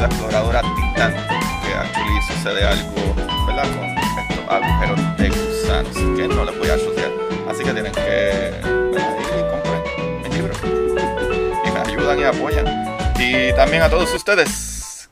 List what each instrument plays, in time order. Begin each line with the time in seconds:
Already playing: upright bass B1, steel-string acoustic guitar E3 F#3 B3 E4 G#4, upright piano B3 E4 F#4 G#4 B4
0.29 upright bass G#1, steel-string acoustic guitar E3 F#3 B3 E4 G#4, kick, snare, hi-hat pedal
0.50 snare
0.63 upright bass F#1, steel-string acoustic guitar E3 F#3 B3 E4 G#4, electric slide guitar C6, brush sweep, kick, snare
0.82 electric slide guitar G5
0.95 upright bass G#1, steel-string acoustic guitar E3 F#3 B3 E4 G#4, electric slide guitar D5, kick, snare, hi-hat pedal
1.15 electric slide guitar E5, snare
1.29 upright bass A1, steel-string acoustic guitar B2 E3 A3 C#4 A4, upright piano B3 C#4 E4 A4 B4, electric slide guitar C6, brush sweep, kick, snare
1.49 electric slide guitar G5, kick
1.63 upright bass B1, steel-string acoustic guitar B2 E3 A3 C#4 A4, electric slide guitar C5, kick, snare, hi-hat pedal
1.83 electric slide guitar E5, snare
1.95 upright bass C#2, steel-string acoustic guitar B2 E3 A3 C#4 A4, electric slide guitar C6, brush sweep, kick, snare
2.16 electric slide guitar G5
2.28 upright bass F2, steel-string acoustic guitar B2 E3 A3 C#4 A4, electric slide guitar C5, kick, snare, hi-hat pedal
2.49 electric slide guitar E5, snare
2.62 upright bass E2, steel-string acoustic guitar E3 B3 D4 G#4, electric slide guitar E5, brush sweep, kick, snare
2.96 upright bass F#2, steel-string acoustic guitar E3 B3 D4 G#4, kick, snare, hi-hat pedal
3.17 upright piano B3 D4 E4 G#4 B4, snare
3.29 upright bass G#2, steel-string acoustic guitar E3 B3 D4 G#4, electric slide guitar B5, brush sweep, kick, snare
3.50 electric slide guitar F#5
3.63 upright bass B2, steel-string acoustic guitar E3 B3 D4 G#4, electric slide guitar E5, kick, snare, hi-hat pedal
3.83 electric slide guitar F#5
3.96 upright bass A2, steel-string acoustic guitar B2 E3 A3 C#4 A4, electric slide guitar B5, brush sweep, kick, snare
4.17 electric slide guitar F#5, muted upright bass stroke
4.30 upright bass E2, steel-string acoustic guitar B2 E3 A3 C#4 A4, electric slide guitar E5, kick, snare, hi-hat pedal
4.50 upright piano B3 C#4 E4 A4 B4, electric slide guitar F#5, muted upright bass stroke, snare
4.62 upright bass A1, steel-string acoustic guitar B2 E3 A3 C#4 A4, electric slide guitar B5, mid tom
4.83 electric slide guitar F#5, mid tom
4.96 upright bass C#2, steel-string acoustic guitar B2 E3 A3 C#4 A4, electric slide guitar E5, hi-hat pedal, high tom
5.17 electric slide guitar E5, high tom
5.29 upright bass A1, steel-string acoustic guitar C#3 E3 A3 C#4 G#4, hollow-body jazz guitar E4, pedal steel guitar A4, brush sweep, kick, snare, crash
5.63 upright bass B1, steel-string acoustic guitar C#3 E3 A3 C#4 G#4, kick, snare, hi-hat pedal
5.84 snare
5.96 upright bass C#2, steel-string acoustic guitar C#3 E3 A3 C#4 G#4, hollow-body jazz guitar C#4, pedal steel guitar F#4, brush sweep, kick, snare
6.29 upright bass E2, steel-string acoustic guitar C#3 E3 A3 C#4 G#4, hollow-body jazz guitar E4, pedal steel guitar G#4, kick, snare, hi-hat pedal
6.51 hollow-body jazz guitar F#4, pedal steel guitar A4, snare
6.63 upright bass A2, steel-string acoustic guitar C#3 F#3 A3 C#4 F#4, brush sweep, kick, snare
6.96 upright bass F#2, steel-string acoustic guitar C#3 F#3 A3 C#4 F#4, electric slide guitar B4, kick, snare, hi-hat pedal
7.19 electric slide guitar A4
7.30 upright bass G#2, steel-string acoustic guitar C#3 F#3 A3 C#4 F#4, electric slide guitar E4, brush sweep, kick, snare
7.51 electric slide guitar F#4
7.63 upright bass A2, steel-string acoustic guitar C#3 F#3 A3 C#4 F#4, electric slide guitar F#4, kick, snare, hi-hat pedal
7.84 snare
7.97 upright bass B2, steel-string acoustic guitar B2 F#3 A3 D4 F#4, hollow-body jazz guitar B4, pedal steel guitar D5, brush sweep, kick, snare
8.31 upright bass G#2, steel-string acoustic guitar B2 F#3 A3 D4 F#4, kick, snare, hi-hat pedal
8.52 snare
8.64 upright bass F#2, steel-string acoustic guitar B2 F#3 A3 D4 F#4, hollow-body jazz guitar F#4, pedal steel guitar B4, brush sweep, kick, snare
8.96 upright bass F2, steel-string acoustic guitar B2 F#3 A3 D4 F#4, hollow-body jazz guitar A4, pedal steel guitar C#5, kick, snare, hi-hat pedal
9.18 hollow-body jazz guitar B4, pedal steel guitar D5, snare
9.31 upright bass E2, steel-string acoustic guitar E3 B3 D4 G#4, brush sweep, kick, snare
9.64 upright bass C#2, steel-string acoustic guitar E3 B3 D4 G#4, electric slide guitar B4, kick, snare, hi-hat pedal
9.85 electric slide guitar C#5, snare
9.98 upright bass B1, steel-string acoustic guitar E3 B3 D4 G#4, electric slide guitar B4, brush sweep, kick, snare
10.19 electric slide guitar B4
10.31 upright bass G#1, steel-string acoustic guitar E3 B3 D4 G#4, kick, snare, hi-hat pedal
10.51 snare
10.63 upright bass F#1, steel-string acoustic guitar C#3 F#3 A3 C#4 F#4, hollow-body jazz guitar F#4, pedal steel guitar A4, brush sweep, kick, snare
10.97 upright bass A1, steel-string acoustic guitar C#3 F#3 A3 C#4 F#4, hollow-body jazz guitar A4, pedal steel guitar C#5, kick, snare, hi-hat pedal
11.17 hollow-body jazz guitar F#4, pedal steel guitar B4, snare
11.30 upright bass C#2, steel-string acoustic guitar C#3 F#3 A3 C#4 F#4, hollow-body jazz guitar F#4, pedal steel guitar A4, brush sweep, kick, snare
11.51 hollow-body jazz guitar A4, pedal steel guitar C#5, muted upright bass stroke
11.65 upright bass E2, steel-string acoustic guitar C#3 F#3 A3 C#4 F#4, kick, snare, hi-hat pedal
11.85 muted upright bass stroke
11.98 upright bass F#2, steel-string acoustic guitar B2 F#3 A3 D#4 F#4, hollow-body jazz guitar F#4, pedal steel guitar B4, brush sweep, kick, snare
12.19 hollow-body jazz guitar D#4, pedal steel guitar A4
12.32 upright bass G#2, steel-string acoustic guitar B2 F#3 A3 D#4 F#4, hollow-body jazz guitar D#4, pedal steel guitar A4, kick, snare, hi-hat pedal
12.65 upright bass A2, steel-string acoustic guitar B2 F#3 A3 D#4 F#4, electric slide guitar F#5, brush sweep, kick, snare
12.86 electric slide guitar C#5
12.98 steel-string acoustic guitar B2 F#3 A3 D#4 F#4, upright bass B2, electric slide guitar F#5, kick, snare, hi-hat pedal
13.20 snare
13.32 upright bass E2, steel-string acoustic guitar E3 B3 D4 G#4, hollow-body jazz guitar B4, pedal steel guitar D5, brush sweep, kick, snare
13.66 upright bass D2, steel-string acoustic guitar E3 B3 D4 G#4, kick, snare, hi-hat pedal
13.86 snare
13.98 upright bass C#2, steel-string acoustic guitar E3 B3 D4 G#4, hollow-body jazz guitar E4, pedal steel guitar B4, brush sweep, kick, snare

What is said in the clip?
la exploradora Titán, que actually sucede algo, ¿verdad? Con estos agujeros de gusanos, que no les voy a asociar. Así que tienen que, ¿verdad? Ir y compren mis libros y me ayudan y apoyan. Y también a todos ustedes,